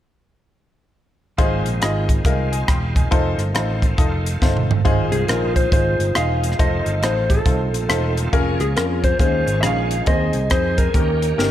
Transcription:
1.37 G#1 G#2 D#3 G#3 C4 D#4 F4 G#4 C5, kick, closed hi-hat
1.65 A#1, closed hi-hat
1.82 G#1 D#4 F4 G#4 D#5, cross-stick, closed hi-hat
2.09 kick, closed hi-hat
2.25 C2 D#4 F4 G#4 A#4, kick, closed hi-hat
2.52 D#5 G#5, closed hi-hat
2.68 E1 G5 C6, kick, cross-stick, closed hi-hat
2.96 D#5 G#5, kick, closed hi-hat
3.11 F1 A3 D#4 F4 A4 C5, kick, closed hi-hat
3.38 G1, cross-stick, closed hi-hat
3.54 A1 D#4 F4 A4 C5, cross-stick, closed hi-hat
3.82 kick, closed hi-hat
3.98 F1 D#4 F4 A4 D#5, kick, closed hi-hat
4.26 closed hi-hat
4.42 G1 D#4 F4 A4 C5, kick, snare
4.57 mid tom
4.71 floor tom
4.85 G#1 G#2 D#3 G#3 C4 D#4 F4 G#4 C5, kick, closed hi-hat
5.12 C2 G#4, closed hi-hat
5.28 A#1 D#4 F4 G#4 A#4 C5, cross-stick, closed hi-hat
5.56 C5, kick, closed hi-hat
5.72 G#1 D#4 F4 G#4 C5, kick, closed hi-hat
5.99 G1, closed hi-hat
6.15 E1 D#4 F4 G#4 D#5 F5, cross-stick, closed hi-hat
6.44 closed hi-hat
6.52 cross-stick
6.59 F1 A3 C4 D#4 F4 A4 C5 D#5, kick, closed hi-hat
6.86 G1, closed hi-hat
7.02 A1 D#4 F4 A4 C5 D#5, cross-stick, closed hi-hat
7.30 A4, kick, closed hi-hat
7.45 C2 D#4 F4 A4 C5, kick, closed hi-hat
7.73 A#1, closed hi-hat
7.89 E1 D#4 F4 A4 C5, cross-stick, closed hi-hat
8.17 closed hi-hat
8.33 F1 F3 G#3 A#3 C#4 F4 G#4 A#4, kick, closed hi-hat
8.60 C#2 G#4, cross-stick, closed hi-hat
8.76 F2 C#4 F4 G#4 A#4, cross-stick, closed hi-hat
9.04 C5, kick, closed hi-hat
9.19 D#2 D#3 G#3 C#4 D#4 F4 G#4 C5, kick, closed hi-hat
9.46 G#1, closed hi-hat
9.61 A#1 C#4 D#4 F4 G#4 E5 F5, cross-stick, closed hi-hat
9.91 closed hi-hat
10.06 D#2 D#3 C4 D#4 G#4 C5 D#5, kick, closed hi-hat
10.33 C2, closed hi-hat
10.50 F2 C4 D#4 G#4 C5 D#5, kick, cross-stick, closed hi-hat
10.78 A#4, kick, closed hi-hat
10.94 D#2 D#3 A#3 C#4 D#4 G4 A#4, kick, closed hi-hat
11.22 closed hi-hat
11.38 G1 C#4 D#4 G4 A#4, snare

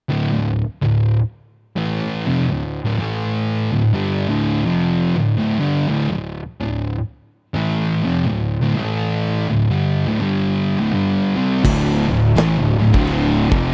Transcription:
0.09 D2 A2
0.33 D2 A2
0.82 D2 A2
1.76 A2 E3 A3
2.26 F2 C3
2.48 D2 A2
2.85 D2 A2
2.98 A2 E3 A3
3.71 D2 A2
3.93 G2 D3 G3
4.29 D2 A2 D3
4.65 F2 C3 F3
5.15 D2 A2
5.37 D2 A2
5.59 G2 D3 G3
5.88 D2 A2
6.10 D2 A2
6.60 D2 A2
7.55 A2 E3 A3
8.04 F2 C3
8.27 D2 A2
8.62 D2 A2
8.77 A2 E3 A3
9.49 D2 A2
9.70 G2 D3 G3
10.07 D2 A2
10.21 G2 D3 G3
10.79 D2 A2
10.93 G2 D3 G3
11.36 C3 G3 C4
11.64 D1 D2 A2 D3, kick, crash
12.09 D1 D2 A2
12.36 A1 A2 E3, snare, crash
12.58 D1 D2 A2
12.79 D1 D2 A2
12.93 D1 D2 A2 D3, kick
13.07 crash
13.51 F1 F2 C3 F3, kick

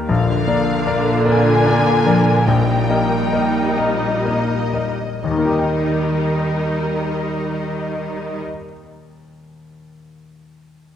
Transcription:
Already playing: D#3 A#3 G4 A#4 D#5 G5
0.09 A#1 A#2 D3 D4 F4 A#4 F5
0.47 A#3 D5
0.86 A#3 A#4 D5
1.25 C4 A#4 D5 G#5
1.65 A#3 D5
2.05 F3 A#4 D5
2.46 A#1 A#2 G3 D#4 G5
2.89 A#3 D#5
3.32 A#3 A#4 D#5
3.77 C4 A#4 D#5
4.24 A#3 D#5
4.73 G3 A#4 D#5
5.23 D#2 D#3 G3 D#4 A#4 D#5
5.30 D#3 A#3
5.37 A#3 D#4
5.44 G4
5.51 D#5
5.58 G5

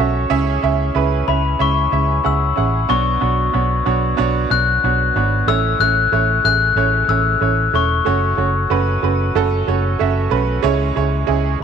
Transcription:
Already playing: C#4 C#5 F#5 G#5
0.00 B1 F#4 A4 E5
0.30 C#2 C#3 C#4 E4 G#4 E5
0.63 C#2 C#4 E4 G#4 E5
0.95 C#2 C#4 E4 G#4 B4
1.28 C#2 C#4 E4 G#4 E5 B5
1.59 C#2 C#4 E4 G#4 E5 C#6
1.92 C#2 C#4 E4 G#4 E5
2.24 C#2 C#4 E4 G#4 F#5 E6
2.56 A1 C#4 E4 G#4 F#5
2.89 B1 B2 B3 D4 F#4 C#5 C#6
3.21 B1 B3 D4 F#4 C#5
3.53 B1 B3 D4 F#4 C#5
3.86 B1 B3 D4 F#4 C#5
4.17 B1 B3 D4 F#4 C#5
4.50 B1 B3 D4 F#4 C#5 F#6
4.84 B1 B3 D4 F#4 C#5
5.15 G#1 B3 D4 F#4 C#5
5.47 A1 A2 A3 C#4 E4 C#5 E6
5.80 A1 A3 C#4 E4 C#5 F#6
6.12 A1 A3 C#4 E4 C#5
6.44 A1 A3 C#4 E4 G#4 F#6
6.76 A1 A3 C#4 E4 C#5
7.08 A1 A3 C#4 E4 C#5 E6
7.41 A1 A3 C#4 E4 C#5
7.73 E1 A3 C#4 E4 C#5 C#6
8.05 F#1 A3 C#4 F#4 C#5
8.37 F#1 A3 C#4 F#4 C#5
8.70 F#1 A3 C#4 F#4 B4
9.03 F#1 A3 C#4 F#4 B4
9.35 F#1 A3 C#4 F#4 A4
9.67 F#1 A3 C#4 F#4 C#5
9.99 F#1 A3 C#4 F#4 E5
10.30 B1 A3 C#4 F#4 B4
10.62 C#2 C#3 G#3 C#4 E4 C#5
10.96 C#2 G#3 C#4 E4 C#5
11.27 C#2 G#3 C#4 E4 G#4
11.60 C#2 G#3 C#4 E4

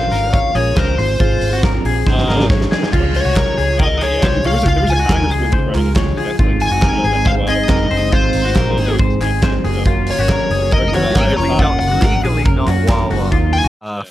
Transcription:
Already playing: C5 F5
0.00 C#4 F4 A#4
0.12 G#1 A#4, open hi-hat
0.33 C#5 F5, kick, closed hi-hat
0.54 A#1 G#3 C#4 F4 G#4 A#4 C#5, open hi-hat
0.75 C#2 G#3 C#4 A#4 C5, kick, snare, closed hi-hat
0.97 G#1 G#3 C4 F4 G#4 C5, open hi-hat
1.19 G#1 G#3 C4 F4 G#4 C5, kick
1.41 G#1, open hi-hat
1.51 C4 F4 F#4 G#4
1.63 A#4, kick, snare, closed hi-hat
1.73 C4 F4 G#4
1.85 A#1 G#4, open hi-hat
2.06 G#1 G#2 C#3 G#3 C#4 D#4 G#4 C5, kick, snare
2.18 snare
2.28 G#1 G#3 C#4 D#4 G#4 A#4, snare
2.40 snare
2.50 G#3 C#4 D#4 G#4 C#5, kick, snare
2.61 snare
2.71 G#3 C#4 D#4 G#4, snare
2.83 snare
2.93 C#2 C#3 F3 G#3 F4 G#4, kick, crash
3.14 C#5, open hi-hat
3.25 C2 G#3 F4 F#4 G#4
3.36 A#4, kick, snare, clap
3.58 C#2 G#4, open hi-hat
3.69 G#3 F4 G#4
3.79 A#4 D#5, kick, closed hi-hat
4.01 F3 G#3 F4 G#4 C#5, clap, open hi-hat
4.22 C2 F3 G#3 F4 G#4 C5, kick, snare, clap, closed hi-hat
4.44 C2 F3 G#3 F4 G#4 C#5 F5, open hi-hat
4.66 C#2 C#3 F3 G#3 F4 G#4 F5, kick, closed hi-hat
4.87 C#2 G#5, open hi-hat
4.98 G#3 F4 F#4 G#4
5.09 D#2 A#4, kick, snare, clap, closed hi-hat
5.31 C#2 G#4, open hi-hat
5.41 G#3 F4 G#4
5.52 C#3 C5, kick, closed hi-hat
5.74 C#2 F3 G#3 F4 G#4 A#4, clap, open hi-hat
5.95 F3 G#3 F4 G#4 C#5, kick, snare, clap, closed hi-hat
6.17 F3 G#3 F4 G#4, open hi-hat
6.38 G#1 G#2 D#3 G#3 C4 D#4 F4 G#4, kick, closed hi-hat
6.60 G#5, open hi-hat
6.71 F#1 G#3 C4 D#4 F#4
6.82 A#4, kick, snare, clap, closed hi-hat
7.04 G#1 G#4, open hi-hat
7.14 G#3 C4 D#4 G#4
7.25 C5 F5, kick, closed hi-hat
7.46 G#3 C4 D#4 G#4 D#5, clap, open hi-hat
7.67 F#1 G#3 C4 D#4 G#4 A#4, kick, snare, clap, closed hi-hat
7.89 F#1 G#3 C4 D#4 G#4 C5, open hi-hat
8.12 G#1 G#2 D#3 G#3 C4 D#4 F4 G#4 C5, kick, closed hi-hat
8.33 G#1, open hi-hat
8.45 G#3 D#4 F#4 G#4
8.56 A#1 A#4, kick, snare, clap
8.77 G#1 G#4, open hi-hat
8.88 G#3 C4 D#4 G#4
8.98 G#2 C5, kick, closed hi-hat
9.21 G#1 G#3 C4 D#4 G#4, clap, open hi-hat
9.42 G#3 C4 D#4 G#4 C5, kick, snare, clap, closed hi-hat
9.63 F#1 F#3 A#3 C#4 F#4 G#4 A#4, open hi-hat
9.85 F#2 C#3 F#3 A#3 C#4 F4 F#4, kick, closed hi-hat
10.07 C#5, open hi-hat
10.18 G#1 F#3 A#3 C#4 F#4
10.29 A#4, kick, snare, clap, closed hi-hat
10.50 F#1 G#4, open hi-hat
10.62 F#3 A#3 C#4 F#4
10.71 A#4 D#5, kick, closed hi-hat
10.94 F#3 A#3 C#4 F#4 C#5, clap, open hi-hat
11.15 G#1 F#3 A#3 C#4 F#4 A#4, kick, snare, clap, closed hi-hat
11.37 F1 F#3 A#3 C#4 F#4 C#5 A#5, open hi-hat
11.58 F#1 F#2 C#3 F#3 A#3 C#4 F4 F#4 F#5, kick, closed hi-hat
11.79 F#1 F#5, open hi-hat
11.91 F#3 A#3 C#4 F#4
12.02 G#1 A#4, kick, snare, clap, closed hi-hat
12.24 A#1 G#4, open hi-hat
12.35 F#3 A#3 C#4 F#4
12.45 F#2 A#4, kick, closed hi-hat
12.66 F#2 F#3 A#3 C#4 F#4, clap, open hi-hat
12.88 F#3 A#3 C#4 F#4 A#4, kick, snare, clap, closed hi-hat
13.10 F#1 F#3 A#3 C#4 F#4, open hi-hat
13.31 D#2 D#3 F#3 A#3 D#4 F4, kick, closed hi-hat
13.53 G#5, open hi-hat
13.64 C#2 F4 F#4

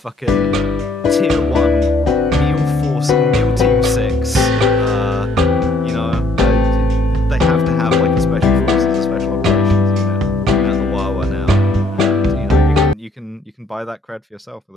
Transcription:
0.27 G1 G3 D4 E4 B4, kick, closed hi-hat
0.53 G1, cross-stick, closed hi-hat
0.79 closed hi-hat
1.04 D4 E4 B4, kick, closed hi-hat
1.29 D2 D3, kick, cross-stick, closed hi-hat
1.55 D4 E4 B4, closed hi-hat
1.81 closed hi-hat
2.06 G1 C4 F#4 B4, kick, closed hi-hat
2.32 D2 D3, kick, cross-stick, closed hi-hat
2.57 D2, closed hi-hat
2.83 closed hi-hat
3.08 C4 F#4 B4, kick, closed hi-hat
3.33 A1 A2, kick, cross-stick, closed hi-hat
3.59 C4 F#4 B4, closed hi-hat
3.84 cross-stick, closed hi-hat
4.09 D2, kick, closed hi-hat
4.35 A1 A3 C4 G4 B4, kick, crash
4.60 C4 G4 B4, cross-stick, closed hi-hat
4.86 closed hi-hat
5.11 closed hi-hat
5.37 E2 E3 C4 G4 B4, kick, cross-stick, closed hi-hat
5.62 E2, closed hi-hat
5.88 closed hi-hat
6.13 A1, kick, closed hi-hat
6.38 A1 A3 C4 G4 B4, kick, cross-stick, closed hi-hat
6.64 closed hi-hat
6.90 closed hi-hat
7.15 kick, closed hi-hat
7.40 E2 E3 C4 G4 B4, kick, cross-stick, closed hi-hat
7.65 E2, closed hi-hat
7.91 C4 G4 B4, cross-stick, closed hi-hat
8.17 A1, kick, closed hi-hat
8.42 C2 C3 G3 B3 E4, kick, closed hi-hat
8.67 G3 B3 E4, cross-stick, closed hi-hat
8.94 closed hi-hat
9.19 closed hi-hat
9.44 G2 G3 B3 E4, kick, cross-stick, closed hi-hat
9.70 G2, closed hi-hat
9.96 closed hi-hat
10.21 C2, kick, closed hi-hat
10.47 C2 C3 G3 B3 E4, kick, cross-stick, closed hi-hat
10.73 closed hi-hat
10.98 closed hi-hat
11.23 kick, closed hi-hat
11.48 G2 G3 B3 E4, kick, cross-stick, closed hi-hat
11.74 G2, closed hi-hat
11.99 G3 B3 E4, cross-stick, closed hi-hat
12.24 C2, kick, closed hi-hat
12.50 D2 D3 C4 G4 A4, kick, closed hi-hat
12.76 C4 G4 A4, cross-stick, closed hi-hat

